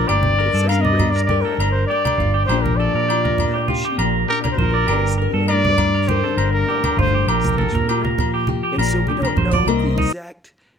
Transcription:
Already playing: nylon-string guitar D4 G4
0.08 fingered electric bass G1, nylon-string guitar G2, clean electric guitar G4, trumpet D5, low agogo
0.23 high conga
0.38 clean electric guitar A#4, nylon-string guitar A#4
0.54 fingered electric bass G2, clean electric guitar A4
0.68 nylon-string guitar D4, clean electric guitar A#4, trumpet F5, low agogo
0.81 trumpet D#5, high conga
0.85 clean electric guitar D5
0.99 nylon-string guitar G3, low conga, low agogo
1.11 trumpet D5
1.16 clean electric guitar A#4
1.25 trumpet D5
1.29 clean electric guitar G4, nylon-string guitar A#4, high conga
1.42 clean electric guitar A4, trumpet A#4
1.58 fingered electric bass G1, clean electric guitar A#4, muted nylon-string guitar stroke, low agogo
1.71 trumpet C5
1.87 clean electric guitar G4, trumpet D5
1.91 muted nylon-string guitar stroke
2.05 clean electric guitar G4, high conga, low agogo
2.18 fingered electric bass G1, clean electric guitar F4, muted nylon-string guitar stroke, low conga
2.34 clean electric guitar G4
2.46 fingered electric bass A#1, clean electric guitar G4, trumpet C5, low agogo
2.50 nylon-string guitar A#2 F3 D4 F4 G4
2.62 trumpet A#4, high conga
2.77 nylon-string guitar G4, clean electric guitar A4, trumpet D5
2.94 fingered electric bass A#2, clean electric guitar A#4
3.08 nylon-string guitar F4, clean electric guitar G4, low agogo
3.25 clean electric guitar A#4, high conga
3.38 low conga, low agogo
3.54 clean electric guitar G4
3.68 clean electric guitar F4, nylon-string guitar G4, high conga
3.85 clean electric guitar G4
3.98 fingered electric bass A#1, nylon-string guitar A#2, clean electric guitar A#4, low agogo
4.29 nylon-string guitar D4, clean electric guitar G4, trumpet A#4
4.44 clean electric guitar A#4, high conga, low agogo
4.52 trumpet C5
4.58 fingered electric bass A#1, trumpet A#4, clean electric guitar C5, low conga
4.62 nylon-string guitar F4
4.74 clean electric guitar D5
4.87 fingered electric bass G1, nylon-string guitar G2 G3, clean electric guitar G4, low agogo
4.92 nylon-string guitar D4, muted nylon-string guitar stroke
5.18 clean electric guitar A#4, nylon-string guitar A#4
5.33 fingered electric bass G2, clean electric guitar A4
5.48 clean electric guitar A#4, trumpet D5, low agogo
5.52 nylon-string guitar D4
5.65 clean electric guitar D5, high conga
5.78 nylon-string guitar G3, low conga, low agogo
5.94 clean electric guitar A#4
6.08 clean electric guitar G4, nylon-string guitar A#4, trumpet C5, high conga
6.24 clean electric guitar A4
6.37 fingered electric bass G1, nylon-string guitar D3, clean electric guitar A#4, low agogo
6.53 trumpet A#4
6.68 nylon-string guitar G2, clean electric guitar G4
6.84 clean electric guitar G4, high conga, low agogo
6.97 fingered electric bass G1, nylon-string guitar A2, clean electric guitar F4, trumpet C5, low conga
7.14 clean electric guitar G4
7.27 fingered electric bass A#1, nylon-string guitar A#2, clean electric guitar G4, trumpet A#4, low agogo
7.45 high conga
7.58 nylon-string guitar G4, clean electric guitar A4, high conga
7.72 fingered electric bass A#2, clean electric guitar A#4, low conga
7.89 nylon-string guitar F4, clean electric guitar G4, low agogo
8.05 clean electric guitar A#4, high conga
8.18 nylon-string guitar F3, low conga, low agogo
8.34 clean electric guitar G4
8.47 nylon-string guitar G4, muted clean electric guitar stroke, high conga
8.63 clean electric guitar G4
8.78 fingered electric bass A#1, nylon-string guitar A#2, clean electric guitar A#4, low agogo
9.07 nylon-string guitar D4, clean electric guitar G4, high conga
9.22 clean electric guitar A#4, high conga, low agogo
9.36 fingered electric bass A#1, nylon-string guitar D4, clean electric guitar C5, low conga
9.51 nylon-string guitar F4, clean electric guitar D5, low conga
9.66 fingered electric bass C2, nylon-string guitar C3 G3 A#3 D#4 A#4, tonewheel organ C5 D#5 A#5, low agogo
9.96 nylon-string guitar D#4, clean electric guitar D#4, high conga

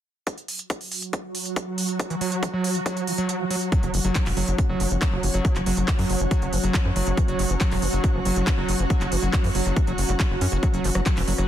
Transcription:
0.27 synth drone F#3 F#4, kick, closed hi-hat
0.38 closed hi-hat
0.48 open hi-hat
0.59 closed hi-hat
0.70 kick, closed hi-hat
0.81 open hi-hat
0.92 open hi-hat
1.02 closed hi-hat
1.13 kick, closed hi-hat
1.35 open hi-hat
1.46 closed hi-hat
1.56 kick, closed hi-hat
1.78 open hi-hat
1.89 closed hi-hat
1.99 kick, closed hi-hat
2.10 acid bass E3, closed hi-hat
2.21 acid bass F#3, open hi-hat
2.32 closed hi-hat
2.43 acid bass E3, kick, closed hi-hat
2.53 acid bass F#3
2.64 open hi-hat
2.75 acid bass E3, closed hi-hat
2.86 acid bass F#3, kick, closed hi-hat
2.97 closed hi-hat
3.07 acid bass E3, open hi-hat
3.18 acid bass F#3, closed hi-hat
3.29 closed hi-hat
3.40 acid bass E3
3.51 acid bass F#3, open hi-hat
3.61 closed hi-hat
3.72 acid bass F#3, synth drone F#3 F#4, analog synth pad C#4, kick, closed hi-hat
3.83 analog synth bass F#1, analog synth pad F#4, closed hi-hat
3.94 analog synth bass F#1, acid bass E3, open hi-hat
3.99 analog synth pad F#5
4.04 analog synth bass F#1, acid bass F#3, closed hi-hat
4.09 analog synth pad C#5
4.15 kick, clap, closed hi-hat
4.26 analog synth bass E1, acid bass E3, clap, open hi-hat
4.37 analog synth bass F#1, acid bass F#3, open hi-hat
4.48 analog synth bass F#1, closed hi-hat
4.58 acid bass E3, kick, closed hi-hat
4.69 analog synth bass F#1, acid bass F#3
4.80 analog synth bass F#1, open hi-hat
4.91 analog synth bass F#1, acid bass E3, closed hi-hat
5.02 acid bass F#3, kick, clap, closed hi-hat
5.12 analog synth bass F#1
5.23 analog synth bass F#1, acid bass E3, open hi-hat
5.34 analog synth bass F#1, acid bass F#3, closed hi-hat
5.45 kick, closed hi-hat
5.56 analog synth bass F#1, acid bass E3, clap, closed hi-hat
5.66 analog synth bass F#1, acid bass F#3, open hi-hat
5.77 analog synth bass F#1, closed hi-hat
5.88 acid bass E3, kick, clap, closed hi-hat
5.99 analog synth bass F#2, acid bass F#3, open hi-hat
6.10 analog synth bass F#1, open hi-hat
6.20 analog synth bass F#1, acid bass E3, closed hi-hat
6.31 acid bass F#3, kick, closed hi-hat
6.42 analog synth bass F#1, closed hi-hat
6.53 analog synth bass F#1, acid bass E3, open hi-hat
6.63 analog synth bass F#1, acid bass F#3, closed hi-hat
6.74 kick, clap, closed hi-hat
6.85 analog synth bass F#2, acid bass E3
6.96 analog synth bass F#1, acid bass F#3, open hi-hat
7.07 analog synth bass F#1, closed hi-hat
7.17 acid bass E3, kick, closed hi-hat
7.28 analog synth bass F#1, acid bass F#3, closed hi-hat
7.39 analog synth bass F#1, open hi-hat
7.50 analog synth bass F#1, acid bass E3, closed hi-hat
7.61 acid bass F#3, kick, clap, closed hi-hat
7.71 analog synth bass E1, clap, open hi-hat
7.82 analog synth bass F#1, acid bass E3, open hi-hat
7.93 analog synth bass F#1, acid bass F#3, closed hi-hat
8.04 kick, closed hi-hat
8.15 analog synth bass F#1, acid bass E3
8.25 analog synth bass F#1, acid bass F#3, open hi-hat
8.36 analog synth bass F#1, closed hi-hat
8.47 acid bass E3, kick, clap, closed hi-hat
8.58 analog synth bass F#1, acid bass F#3
8.69 analog synth bass F#1, open hi-hat
8.79 analog synth bass F#1, acid bass E3, closed hi-hat
8.90 acid bass F#3, kick, closed hi-hat
9.01 analog synth bass F#1, clap, closed hi-hat
9.12 analog synth bass F#1, acid bass E3, open hi-hat
9.23 analog synth bass F#1, acid bass F#3, closed hi-hat
9.33 kick, clap, closed hi-hat
9.44 analog synth bass F#2, acid bass E3, open hi-hat
9.55 analog synth bass F#1, acid bass F#3, open hi-hat
9.66 analog synth bass F#1, closed hi-hat
9.76 acid bass E3, kick, closed hi-hat
9.87 analog synth bass F#1, acid bass F#3, closed hi-hat
9.98 analog synth bass F#1, open hi-hat
10.09 analog synth bass F#1, acid bass G3, closed hi-hat
10.20 acid bass F#3, kick, clap, closed hi-hat
10.30 analog synth bass F#1
10.41 analog synth bass F#2, acid bass C#4, open hi-hat
10.52 analog synth bass F#1, acid bass F#4, closed hi-hat
10.63 acid bass F#3, synth drone B4, kick, cross-stick, closed hi-hat
10.72 analog synth bass F#1, acid bass F#3, analog synth pad B4, closed hi-hat
10.84 analog synth bass F#1, acid bass E3, open hi-hat
10.95 analog synth bass F#1, acid bass F#3, cross-stick, closed hi-hat
11.06 acid bass F#3, kick, clap, closed hi-hat
11.17 analog synth bass E1, acid bass E3, clap, open hi-hat
11.28 analog synth bass F#1, acid bass F#3, open hi-hat
11.38 analog synth bass F#1, acid bass F#3, cross-stick, closed hi-hat

